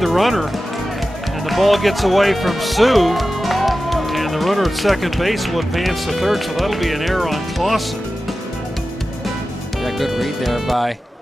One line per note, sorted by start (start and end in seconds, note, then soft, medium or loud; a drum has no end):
0.00 0.16 G#1 loud
0.00 0.50 G#2 medium
0.00 1.97 B2 medium
0.00 3.89 G#3 medium
0.00 0.39 A#3 medium
0.00 0.40 B3 medium
0.00 0.40 D#4 medium
0.00 1.95 D#4 medium
0.00 0.30 G#4 loud
0.00 0.40 G#4 medium
0.00 0.40 A#4 medium
0.00 1.95 A#4 medium
0.06 closed hi-hat medium
0.18 closed hi-hat medium
0.22 0.30 D4 medium
0.29 0.56 G#1 loud
0.29 0.75 D#4 loud
0.29 closed hi-hat medium
0.42 closed hi-hat soft
0.53 1.16 A#3 loud
0.53 1.17 B3 medium
0.53 1.17 D#4 medium
0.53 1.17 G#4 medium
0.53 1.17 A#4 loud
0.53 snare loud
0.53 tambourine medium
0.66 closed hi-hat medium
0.78 1.05 G#1 loud
0.78 0.88 D#3 medium
0.78 0.88 B3 medium
0.78 1.01 C#4 loud
0.78 0.88 A#4 loud
0.78 closed hi-hat medium
0.91 closed hi-hat medium
1.02 1.27 B3 medium
1.02 kick loud
1.02 closed hi-hat loud
1.15 closed hi-hat medium
1.26 1.44 G#1 loud
1.26 1.49 C#4 medium
1.26 kick loud
1.26 closed hi-hat medium
1.39 closed hi-hat medium
1.51 1.68 G#1 loud
1.51 1.66 D#3 loud
1.51 1.84 B3 medium
1.51 1.66 B3 loud
1.51 1.66 A#4 loud
1.51 snare loud
1.51 tambourine medium
1.63 closed hi-hat medium
1.75 1.92 F1 medium
1.75 open hi-hat medium
1.87 closed hi-hat medium
1.94 2.02 G#4 medium
1.98 2.16 F#1 loud
1.98 3.91 C#3 medium
1.98 2.30 A#3 medium
1.98 4.87 A#3 medium
1.98 2.30 C#4 medium
1.98 2.31 F#4 medium
1.98 5.82 F#4 medium
1.98 2.24 F#4 loud
1.98 2.31 G#4 medium
1.98 2.31 A#4 medium
1.98 kick loud
1.98 closed hi-hat medium
2.11 closed hi-hat medium
2.23 2.50 F#1 loud
2.23 2.98 A#4 loud
2.23 closed hi-hat medium
2.35 closed hi-hat medium
2.46 3.10 A#3 medium
2.46 3.10 C#4 medium
2.46 3.10 F#4 medium
2.46 3.10 G#4 medium
2.46 3.10 A#4 medium
2.46 snare loud
2.46 tambourine medium
2.59 closed hi-hat medium
2.71 2.98 F#1 loud
2.71 2.82 F#3 medium
2.71 2.82 C#4 medium
2.71 2.82 A#4 loud
2.71 kick medium
2.71 closed hi-hat medium
2.84 closed hi-hat medium
2.96 3.20 G#4 loud
2.96 kick loud
2.96 closed hi-hat loud
3.08 closed hi-hat medium
3.20 3.37 F#1 loud
3.20 3.47 G#4 loud
3.20 kick loud
3.20 closed hi-hat medium
3.32 closed hi-hat medium
3.44 3.62 F#1 medium
3.44 3.60 F#3 loud
3.44 3.60 C#4 loud
3.44 3.71 F#4 loud
3.44 3.60 A#4 loud
3.44 snare loud
3.44 tambourine medium
3.56 closed hi-hat medium
3.68 3.86 C#2 medium
3.68 3.96 F4 medium
3.68 kick medium
3.68 open hi-hat medium
3.80 closed hi-hat medium
3.92 4.10 D#2 loud
3.92 4.88 D#3 medium
3.92 4.61 D#3 medium
3.92 4.88 F#3 medium
3.92 4.24 A#3 medium
3.92 4.24 D#4 medium
3.92 5.38 D#4 loud
3.92 4.24 F#4 medium
3.92 4.24 A#4 medium
3.92 4.24 D#5 medium
3.92 kick loud
3.92 closed hi-hat loud
4.05 closed hi-hat medium
4.17 4.43 D#2 loud
4.17 closed hi-hat medium
4.29 closed hi-hat soft
4.40 4.89 A#3 medium
4.40 4.87 D#4 medium
4.40 4.88 F#4 medium
4.40 4.90 A#4 medium
4.40 4.90 D#5 medium
4.40 snare loud
4.40 tambourine medium
4.53 closed hi-hat medium
4.65 4.83 D#2 loud
4.65 4.75 F#3 medium
4.65 4.75 D#4 medium
4.65 4.75 A#4 loud
4.65 kick medium
4.65 closed hi-hat medium
4.78 closed hi-hat medium
4.89 5.07 B1 loud
4.89 5.58 B2 medium
4.89 5.85 D#3 medium
4.89 5.85 A3 medium
4.89 5.66 B3 loud
4.89 5.85 B3 medium
4.89 5.67 D#4 medium
4.89 5.67 F#4 medium
4.89 5.67 A4 medium
4.89 5.67 B4 loud
4.89 kick loud
4.89 closed hi-hat loud
5.02 closed hi-hat medium
5.13 5.31 B1 loud
5.13 5.36 G5 medium
5.13 kick loud
5.13 closed hi-hat medium
5.25 closed hi-hat medium
5.37 5.55 B1 loud
5.37 5.53 F#3 loud
5.37 5.53 D#4 loud
5.37 5.53 A4 loud
5.37 5.83 A5 medium
5.37 snare medium
5.62 5.79 D#2 medium
5.62 mid tom medium
5.74 floor tom loud
5.86 6.03 E2 loud
5.86 7.54 D3 medium
5.86 6.55 E3 medium
5.86 7.54 G3 medium
5.86 6.17 B3 medium
5.86 6.18 D4 medium
5.86 6.18 E4 medium
5.86 9.70 E4 medium
5.86 6.18 G4 medium
5.86 6.10 G4 loud
5.86 10.73 B4 medium
5.86 6.18 B4 medium
5.86 kick loud
5.86 crash loud
5.98 closed hi-hat medium
6.10 6.36 E2 loud
6.10 6.62 B4 loud
6.10 closed hi-hat medium
6.22 closed hi-hat medium
6.34 6.97 B3 medium
6.34 6.97 D4 medium
6.34 6.98 E4 medium
6.34 6.98 G4 medium
6.34 6.98 D5 medium
6.34 snare loud
6.34 tambourine medium
6.47 closed hi-hat medium
6.59 6.85 E2 loud
6.59 6.69 G3 medium
6.59 6.69 E4 medium
6.59 7.08 A4 loud
6.59 6.69 B4 loud
6.59 kick medium
6.59 closed hi-hat medium
6.71 closed hi-hat medium
6.83 kick loud
6.83 closed hi-hat loud
6.95 closed hi-hat medium
7.07 7.25 E2 loud
7.07 7.35 A4 loud
7.07 kick medium
7.07 closed hi-hat medium
7.20 closed hi-hat medium
7.32 7.49 E2 loud
7.32 7.47 G3 loud
7.32 7.47 E4 loud
7.32 7.59 G4 medium
7.32 7.47 B4 loud
7.32 snare loud
7.32 tambourine medium
7.44 closed hi-hat medium
7.56 7.91 A1 loud
7.56 8.24 A2 medium
7.56 9.71 C3 medium
7.56 10.73 A3 medium
7.56 8.14 B3 medium
7.56 8.14 C4 medium
7.56 8.14 E4 medium
7.56 8.14 A4 medium
7.56 8.05 A4 medium
7.56 8.14 B4 medium
7.56 kick loud
7.56 crash medium
7.68 closed hi-hat medium
7.81 closed hi-hat medium
7.93 closed hi-hat medium
8.04 8.30 A1 loud
8.04 8.27 G4 loud
8.04 closed hi-hat medium
8.16 closed hi-hat soft
8.28 8.91 B3 loud
8.28 8.91 C4 medium
8.28 8.91 E4 medium
8.28 8.78 F#4 loud
8.28 8.92 A4 medium
8.28 8.92 B4 loud
8.28 snare loud
8.28 tambourine medium
8.41 closed hi-hat medium
8.53 8.79 A1 loud
8.53 8.63 E3 medium
8.53 8.63 C4 medium
8.53 8.63 B4 loud
8.53 closed hi-hat medium
8.65 closed hi-hat medium
8.77 9.24 E4 medium
8.77 kick loud
8.77 closed hi-hat loud
8.89 closed hi-hat medium
9.00 9.18 A1 loud
9.00 kick loud
9.00 closed hi-hat medium
9.13 closed hi-hat medium
9.25 9.42 A1 loud
9.25 9.40 E3 loud
9.25 9.40 C4 loud
9.25 9.59 E4 medium
9.25 9.40 B4 loud
9.25 snare loud
9.25 tambourine medium
9.37 closed hi-hat medium
9.49 9.66 F#1 medium
9.49 open hi-hat medium
9.61 closed hi-hat medium
9.73 9.91 G1 loud
9.73 10.42 G2 medium
9.73 10.73 D3 medium
9.73 10.05 B3 medium
9.73 10.05 D4 medium
9.73 10.73 G4 medium
9.73 10.05 G4 medium
9.73 9.97 G4 loud
9.73 10.05 A4 medium
9.73 10.05 B4 medium
9.73 kick loud
9.73 closed hi-hat medium
9.85 closed hi-hat medium
9.97 10.23 G1 loud
9.97 10.43 B4 loud
9.97 closed hi-hat medium
10.09 closed hi-hat soft
10.21 10.73 B3 medium
10.21 10.73 D4 medium
10.21 10.73 G4 medium
10.21 10.73 A4 medium
10.21 10.73 B4 medium
10.21 snare loud
10.21 tambourine medium
10.33 closed hi-hat medium
10.45 10.72 G1 loud
10.45 10.56 D3 medium
10.45 10.56 B3 medium
10.45 10.56 A4 medium
10.45 10.73 A4 loud
10.45 kick medium
10.45 closed hi-hat medium
10.58 closed hi-hat medium
10.70 closed hi-hat loud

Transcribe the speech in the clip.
the runner, and the ball gets away from Sue. And the runner at second base will advance to third, so that'll be an error on Clausen. Yeah, good read there by